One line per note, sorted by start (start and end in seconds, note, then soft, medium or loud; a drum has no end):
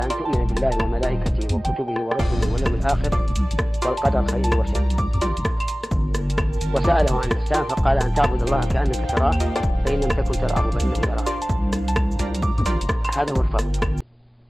0.00 1.73 F4 medium
0.00 1.09 A#4 medium
0.00 1.73 G5 medium
0.00 closed hi-hat medium
0.10 0.24 F4 medium
0.10 0.24 A4 medium
0.10 0.24 A#4 medium
0.10 0.24 D5 loud
0.10 0.22 C6 medium
0.10 open hi-hat loud
0.25 0.39 A5 medium
0.33 0.99 D#1 loud
0.33 kick loud
0.33 closed hi-hat medium
0.49 closed hi-hat soft
0.53 1.73 C5 medium
0.53 cross-stick medium
0.53 open hi-hat loud
0.62 1.73 D#5 medium
0.71 0.77 A5 medium
0.71 closed hi-hat medium
0.80 0.90 A5 medium
0.80 kick loud
0.80 cross-stick loud
0.80 claves medium
1.03 1.35 D#1 medium
1.03 1.48 F4 medium
1.03 1.48 G4 medium
1.03 1.48 A#4 medium
1.03 1.48 C5 medium
1.03 open hi-hat loud
1.26 kick loud
1.26 closed hi-hat medium
1.41 closed hi-hat medium
1.49 1.61 D#2 medium
1.49 open hi-hat loud
1.65 1.73 G1 medium
1.65 1.81 G5 medium
1.65 closed hi-hat medium
1.88 2.08 G5 medium
1.96 cross-stick medium
2.11 2.16 G5 medium
2.11 cross-stick medium
2.19 2.85 D1 loud
2.19 2.89 F4 loud
2.19 2.89 A4 loud
2.19 2.89 C5 medium
2.19 2.89 D5 loud
2.19 kick loud
2.19 crash loud
2.19 impact medium
2.19 shaker soft
2.42 cross-stick medium
2.42 open hi-hat loud
2.42 shaker medium
2.51 6.55 D5 medium
2.58 closed hi-hat medium
2.58 shaker soft
2.66 kick loud
2.66 cross-stick loud
2.66 claves medium
2.66 shaker soft
2.81 shaker soft
2.89 3.21 D1 medium
2.89 3.82 A5 medium
2.89 open hi-hat loud
2.89 shaker medium
3.04 closed hi-hat medium
3.04 shaker soft
3.12 3.26 F4 medium
3.12 3.26 A4 medium
3.12 3.26 C5 medium
3.12 3.26 D5 medium
3.12 3.32 D6 medium
3.12 kick loud
3.12 shaker soft
3.28 3.33 F1 loud
3.28 closed hi-hat soft
3.36 3.47 C2 loud
3.36 open hi-hat loud
3.36 shaker medium
3.51 3.57 A1 medium
3.51 closed hi-hat medium
3.51 shaker soft
3.59 kick loud
3.59 cross-stick loud
3.59 shaker soft
3.74 closed hi-hat soft
3.74 shaker soft
3.82 3.96 F4 medium
3.82 3.96 G4 medium
3.82 3.96 A#4 medium
3.82 3.96 D5 loud
3.82 3.94 C6 medium
3.82 open hi-hat loud
3.82 shaker medium
3.97 4.14 A5 medium
3.97 closed hi-hat medium
3.97 shaker soft
4.05 4.71 C2 loud
4.05 5.68 A#5 loud
4.05 kick loud
4.05 shaker soft
4.29 cross-stick medium
4.29 open hi-hat loud
4.29 shaker medium
4.44 4.60 A5 medium
4.44 closed hi-hat medium
4.44 shaker soft
4.52 kick loud
4.52 cross-stick loud
4.52 claves medium
4.52 shaker soft
4.67 shaker soft
4.75 5.07 C2 medium
4.75 5.20 F4 medium
4.75 5.20 G4 medium
4.75 5.20 A#4 medium
4.75 5.20 D5 medium
4.75 open hi-hat loud
4.75 shaker medium
4.90 closed hi-hat medium
4.90 shaker soft
4.98 5.08 D6 medium
4.98 kick loud
4.98 shaker soft
5.13 5.19 F2 loud
5.13 5.19 D6 medium
5.13 closed hi-hat soft
5.21 5.33 A#1 loud
5.21 5.35 F4 loud
5.21 5.35 G4 medium
5.21 5.35 A#4 medium
5.21 5.35 D5 loud
5.21 5.41 C6 medium
5.21 open hi-hat loud
5.21 shaker medium
5.37 5.43 G1 medium
5.37 closed hi-hat medium
5.37 shaker soft
5.45 kick loud
5.45 cross-stick loud
5.45 shaker soft
5.60 5.65 C6 medium
5.60 closed hi-hat soft
5.60 claves medium
5.60 shaker soft
5.68 5.78 C6 medium
5.68 open hi-hat loud
5.68 shaker medium
5.73 8.52 A#4 medium
5.83 8.43 A5 medium
5.83 cross-stick medium
5.83 closed hi-hat medium
5.83 shaker soft
5.91 6.58 G1 loud
5.91 kick loud
5.91 shaker soft
5.97 10.30 G5 medium
6.15 cross-stick medium
6.15 open hi-hat loud
6.15 shaker medium
6.30 closed hi-hat medium
6.30 shaker soft
6.38 kick loud
6.38 cross-stick loud
6.38 claves medium
6.38 shaker soft
6.53 shaker soft
6.61 6.93 G1 medium
6.61 open hi-hat loud
6.61 shaker medium
6.76 closed hi-hat medium
6.76 shaker soft
6.84 6.98 F4 medium
6.84 6.98 A4 medium
6.84 6.98 A#4 medium
6.84 6.98 D5 loud
6.84 7.04 D6 loud
6.84 kick loud
6.84 shaker soft
7.00 7.05 A#1 loud
7.00 closed hi-hat soft
7.08 7.19 F1 loud
7.08 open hi-hat loud
7.08 shaker medium
7.23 7.29 D1 medium
7.23 closed hi-hat medium
7.23 shaker soft
7.31 kick loud
7.31 cross-stick loud
7.31 shaker soft
7.46 closed hi-hat soft
7.46 shaker soft
7.54 7.68 F4 medium
7.54 7.68 A4 medium
7.54 7.68 A#4 medium
7.54 7.68 D5 medium
7.54 7.66 C6 medium
7.54 open hi-hat loud
7.54 shaker medium
7.69 7.83 A5 loud
7.69 closed hi-hat medium
7.69 shaker soft
7.77 8.44 D#1 loud
7.77 9.63 D#4 loud
7.77 kick loud
7.77 shaker soft
7.86 13.83 C5 medium
7.86 13.99 F5 loud
8.01 cross-stick medium
8.01 open hi-hat loud
8.01 shaker medium
8.16 8.21 A5 medium
8.16 closed hi-hat medium
8.16 shaker soft
8.24 8.34 A5 medium
8.24 kick loud
8.24 cross-stick loud
8.24 claves medium
8.24 shaker soft
8.39 shaker soft
8.47 8.79 D#1 medium
8.47 8.92 F4 medium
8.47 8.92 G4 medium
8.47 8.92 A#4 medium
8.47 8.92 C5 medium
8.47 open hi-hat loud
8.47 shaker medium
8.62 closed hi-hat medium
8.62 shaker soft
8.70 kick loud
8.70 shaker soft
8.86 8.91 G1 loud
8.86 closed hi-hat soft
8.94 9.05 A#1 medium
8.94 open hi-hat loud
8.94 shaker medium
9.09 9.60 D#2 medium
9.09 9.25 G5 medium
9.09 closed hi-hat medium
9.09 shaker soft
9.17 kick loud
9.17 cross-stick loud
9.17 shaker soft
9.32 9.52 G5 medium
9.32 closed hi-hat soft
9.32 claves medium
9.32 shaker soft
9.40 9.53 F4 medium
9.40 9.53 G4 medium
9.40 9.53 A#4 medium
9.40 9.53 D#5 medium
9.40 open hi-hat loud
9.40 shaker medium
9.55 10.55 F4 medium
9.55 10.55 A4 medium
9.55 10.55 C5 medium
9.55 10.55 D5 loud
9.55 9.61 G5 medium
9.55 cross-stick medium
9.55 closed hi-hat medium
9.55 shaker soft
9.63 10.30 D1 loud
9.63 13.80 D4 medium
9.63 9.73 G5 medium
9.63 kick loud
9.63 shaker soft
9.87 cross-stick medium
9.87 open hi-hat loud
9.87 shaker medium
10.02 closed hi-hat medium
10.02 shaker soft
10.10 kick loud
10.10 cross-stick loud
10.10 claves medium
10.10 shaker soft
10.25 11.26 A5 medium
10.25 shaker soft
10.33 10.65 D1 medium
10.33 open hi-hat loud
10.33 shaker medium
10.49 closed hi-hat medium
10.49 shaker soft
10.56 10.70 F4 medium
10.56 10.70 A4 medium
10.56 10.70 C5 medium
10.56 10.70 D5 loud
10.56 10.76 D6 loud
10.56 kick loud
10.56 shaker soft
10.72 10.78 F1 loud
10.72 closed hi-hat soft
10.80 10.91 C2 loud
10.80 open hi-hat loud
10.80 shaker medium
10.95 11.01 A1 medium
10.95 closed hi-hat medium
10.95 shaker soft
11.03 kick loud
11.03 cross-stick loud
11.03 shaker soft
11.18 closed hi-hat soft
11.18 shaker soft
11.26 11.40 F4 medium
11.26 11.40 G4 medium
11.26 11.40 A#4 medium
11.26 11.40 D5 loud
11.26 11.38 C6 medium
11.26 open hi-hat loud
11.26 shaker medium
11.42 11.58 A5 loud
11.42 closed hi-hat medium
11.42 shaker soft
11.49 12.16 C2 loud
11.49 13.12 A#5 medium
11.49 kick loud
11.49 shaker soft
11.73 cross-stick medium
11.73 open hi-hat loud
11.73 shaker medium
11.88 12.04 A5 medium
11.88 closed hi-hat medium
11.88 shaker soft
11.96 kick loud
11.96 cross-stick loud
11.96 claves medium
11.96 shaker soft
12.11 shaker soft
12.19 12.51 C2 medium
12.19 12.64 F4 medium
12.19 12.64 G4 medium
12.19 12.64 A#4 medium
12.19 12.64 D5 medium
12.19 open hi-hat loud
12.19 shaker medium
12.35 closed hi-hat medium
12.35 shaker soft
12.42 12.52 D6 medium
12.42 kick loud
12.42 shaker soft
12.58 12.64 F2 loud
12.58 12.63 D6 medium
12.58 closed hi-hat soft
12.66 12.77 A#1 loud
12.66 12.80 F4 loud
12.66 12.80 G4 medium
12.66 12.80 A#4 medium
12.66 12.80 D5 loud
12.66 12.85 C6 medium
12.66 open hi-hat loud
12.66 shaker medium
12.81 12.87 G1 loud
12.81 closed hi-hat medium
12.81 shaker soft
12.89 kick loud
12.89 cross-stick loud
12.89 shaker soft
13.05 13.10 C6 medium
13.05 closed hi-hat medium
13.05 claves medium
13.05 shaker soft
13.12 14.01 F4 loud
13.12 13.22 C6 medium
13.12 open hi-hat loud
13.12 shaker medium
13.24 14.01 G5 medium
13.24 cross-stick soft
13.24 closed hi-hat medium
13.24 shaker soft
13.35 14.01 G1 loud
13.35 14.01 A#4 medium
13.35 kick loud
13.35 shaker soft
13.59 cross-stick medium
13.59 open hi-hat loud
13.59 shaker medium
13.63 14.01 A5 medium
13.74 closed hi-hat medium
13.74 shaker soft
13.82 kick loud
13.82 cross-stick loud
13.82 claves medium
13.82 shaker soft
13.97 shaker soft